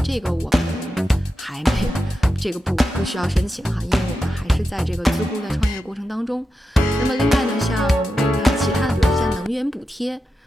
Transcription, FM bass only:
Already playing: E1
0.25 E1
0.54 E2
0.97 F#2
1.10 F#1
1.67 A1
1.95 G1
2.23 F#1
2.67 F#1
2.95 E1
3.23 F#1
3.65 A1
3.93 A1
4.22 F1
4.50 E1
4.78 E1
5.07 E2
5.50 D2
6.76 F#1
7.20 A1
7.61 A1
8.18 C#2
8.61 F#1
8.74 F#1
8.89 F1
9.03 E1

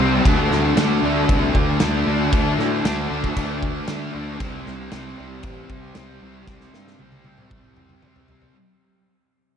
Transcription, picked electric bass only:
0.00 C2
0.26 D2
0.51 D2
0.76 D2
1.02 D2
1.29 C2
1.55 D2
1.81 D2
2.07 D2
2.33 D2
2.58 A2
2.84 D2
3.11 D2
3.37 D2
3.88 D3
4.15 D2
4.41 C2
4.67 C2
4.93 C2
5.19 C2
5.44 A1
5.70 C2
5.96 C2
6.22 C2
6.48 C2
6.74 G2
7.00 C2
7.26 C2
7.51 C2
8.04 C3
8.29 C2

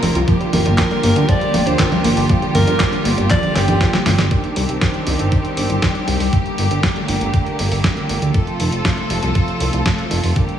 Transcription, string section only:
Already playing: C3 F3 A#3 F4 A#4
0.28 D3 G3 F4 G4
4.31 D#3 G3 C4 D4 G4
6.33 D3 A3 A#3
8.34 C3 F3 F4 A4
10.36 D3 G3 A#3 G4

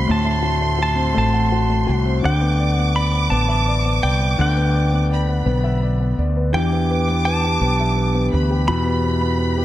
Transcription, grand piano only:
Already playing: A3 C4 F#4 F#5
0.07 A2
0.25 A3
0.43 F#4
0.60 A3
0.78 F#4
0.95 C4
1.14 A3
1.34 F#5
1.52 F#4
1.69 A3
1.87 F#4
2.06 C4
2.23 D3
2.41 B3
2.59 D5
2.78 B3
2.96 D5
3.13 B4
3.31 B3
3.49 E5
3.67 D5
3.85 B3
4.03 D5
4.21 B4
4.38 D3
4.57 B3
4.74 D5
4.93 B3
5.11 D5
5.29 B4
5.45 B3
5.64 E5
5.83 D5
6.00 B3
6.18 D5
6.37 B4
6.54 E3
6.73 B3
6.91 B4
7.10 B3
7.27 B4
7.44 G4
7.62 B3
7.80 E5
7.97 B4
8.15 B3
8.33 B4
8.50 G4
8.68 B2
8.86 B3
9.04 B4
9.22 B3
9.38 B4
9.57 G4

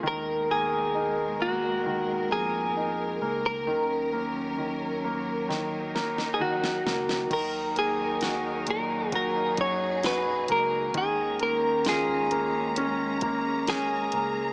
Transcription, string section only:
0.04 B2 G#3 A#4
3.68 F#3 C#4
5.49 D#4
7.30 F#3 D#4 A#4
9.14 G#4
10.95 G#3 C#4 A#5

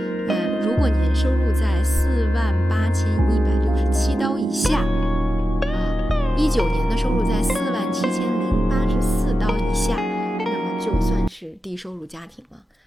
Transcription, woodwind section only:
Already playing: G#3 F4 C5
0.28 D#3 D#4
4.63 D#3 F#3 A#3 C#4

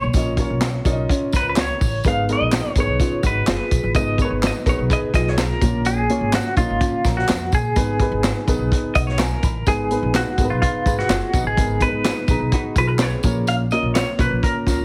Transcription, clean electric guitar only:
Already playing: C#5
1.36 B4
1.49 B4
1.60 C#5
2.08 F5
2.33 D#5
2.80 C#5
3.27 B4
3.96 D#5
4.22 C#5
4.47 D#5
4.69 C#5
4.93 D#5
5.15 D#5
5.29 C#5
5.39 A#4
5.86 G#4
6.35 F#4
6.57 F4
7.17 F#4
7.55 G#4
8.95 D#5
9.07 C#5
9.19 A#4
9.68 G#4
10.16 F#4
10.50 F4
10.62 F4
10.99 F#4
11.47 G#4
11.82 B4
12.78 B4
12.87 A#4 B4
13.02 C#5
13.48 F5
13.72 D#5
13.94 C#5
14.20 B4
14.44 A#4

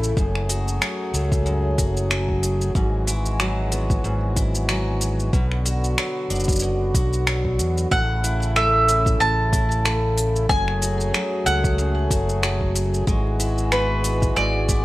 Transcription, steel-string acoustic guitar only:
Already playing: A2 A3 C#4 E4
0.17 F#2
0.49 F#4
0.81 F#3
1.14 A3
1.46 F#2
1.78 F#4
2.10 F#3
2.75 G#2
3.07 E4
3.40 F#3
3.72 B3
4.04 G#2
4.37 E4
4.69 F#3
5.33 B2
5.65 F#4
5.98 F#3
6.30 D4
6.62 B2
6.94 F#4
7.27 F#3
7.91 A2
8.24 E4
8.56 A3
8.88 C#4
9.20 A2
9.53 E4
9.85 A3
10.49 F#2
10.82 F#4
11.14 F#3
11.46 A3
11.78 F#2
12.10 F#4
12.43 F#3
13.07 G#3
13.39 E4
13.72 B3
14.04 B3
14.36 G#3
14.69 E4

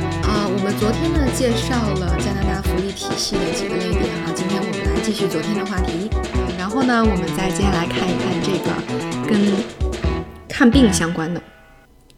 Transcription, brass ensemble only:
0.00 F#3 B3 D4 F#4
0.23 F#3 B3 D4 F#4
0.58 F#3 B3 D4 F#4
0.81 F#3 B3 D4 F#4
1.16 F#3 B3 D4 A4
1.50 F#3 B3 D4 A4
1.85 F#3 B3 D4 F#4
2.08 F#3 B3 D4 F#4
2.42 F#3 B3 D4 F#4
2.65 G3 B3 D4 F#4
3.00 G3 B3 D4 G4
3.34 G3 B3 D4 G4
3.69 G3 B3 D4 F#4
3.92 G3 B3 D4 F#4
4.27 G3 B3 D4 F#4
4.50 G3 B3 D4 F#4
4.84 G3 B3 D4 G4
5.19 G3 B3 D4 G4
5.54 G3 B3 D4 F#4
5.77 G3 B3 D4 F#4
6.11 G3 B3 D4 F#4
6.34 F#3 B3 D4 F#4
6.69 F#3 B3 D4 A4
7.03 F#3 B3 D4 A4
7.38 F#3 B3 D4 F#4
7.61 F#3 B3 D4 F#4
7.96 F#3 B3 D4 F#4
8.19 F#3 B3 D4 F#4
8.54 F#3 B3 D4 A4
8.89 F#3 B3 D4 A4
9.23 F#3 B3 D4 F#4
9.46 F#3 B3 D4 F#4
9.81 F#3 B3 D4 F#4
10.04 G3 B3 D4 F#4
10.73 G3 B3 D4 F#4

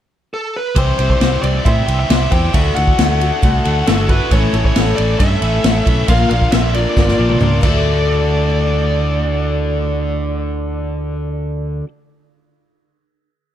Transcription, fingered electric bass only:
0.76 C2
0.99 C2
1.20 C2
1.43 C2
1.66 A2
1.88 C2
2.10 C2
2.32 E2
2.54 D2
2.77 D2
2.99 D2
3.43 C2
3.66 D2
3.88 G1
4.31 A1
4.53 A1
4.76 A1
4.99 A1
5.20 G2
5.42 A1
5.64 A1
5.87 B1
6.08 A#1
6.31 A#1
6.53 A#1
6.97 G1
7.19 A#1
7.42 C#2
7.63 D2

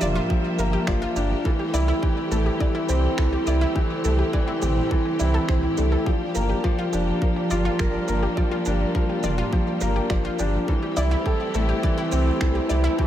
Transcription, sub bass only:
0.01 F1
0.58 G1
0.88 G1
1.16 G1
1.73 C2
2.31 A1
2.89 C2
3.18 C2
3.47 C2
4.05 C2
4.62 A1
5.20 C2
5.49 C2
5.78 C2
6.36 G1
6.93 F1
7.51 G1
7.79 G1
8.08 G1
8.66 G1
9.24 F1
9.81 G1
10.10 G1
10.39 G1
10.97 C2
11.54 A1
12.12 C2
12.41 C2
12.70 C2

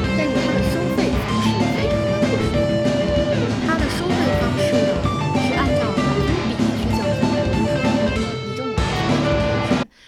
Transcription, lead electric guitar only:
0.04 C5
1.29 C6
1.46 A5
1.61 F5
1.76 D5
2.24 C5
2.40 A4
2.54 D5
4.10 B4 G5
4.25 D5 F#5
4.40 G4 E5
4.57 D5
5.06 D6
5.21 A5
5.36 G5
5.52 F5
5.68 D5
5.82 A4
5.98 G4
6.93 A5
7.02 D5
7.12 C5
7.23 A5
7.33 D5
7.42 C5
7.53 A5
7.65 D5
7.75 C5
7.85 A5
7.95 D5
8.06 C5
8.16 A4
8.78 A4 A5
8.93 F#4 F#5
9.09 E4 E5
9.24 D4 D5
9.72 C#4 C#5

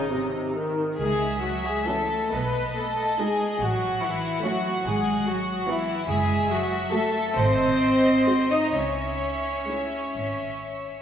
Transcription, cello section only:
Already playing: D#3
1.00 G#3
1.44 F#3
1.67 G#3
1.88 A3
2.32 B3
2.76 A3
3.19 G#3
3.61 F#3
4.03 E3
4.45 F#3
4.87 G#3
5.28 F#3
5.69 E3
6.10 G#3
6.50 F#3
6.93 A3
7.37 C4
8.51 D#4
8.74 C#4

